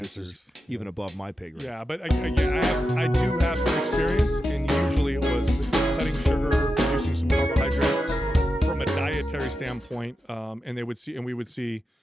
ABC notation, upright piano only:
X:1
M:4/4
L:1/8
Q:1/4=115
K:B
V:1 name="Upright piano"
z8 | [B,DF] z [B,DG] z [B,DF] z [B,DF] [CEG]- | [CEG] z [CEG] z [CEG] z [CEG] z | [CEG] z [CEA] z [CEG] z [CEG] z |
[CFA] z [CFG] z [CFA] z [CFA] z |]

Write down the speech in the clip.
this is answers. even above my pay grade Yeah, but again, I have I do have some experience, and usually it was like cutting sugar, reducing some carbohydrates from a dietary standpoint, um, and they would see and we would see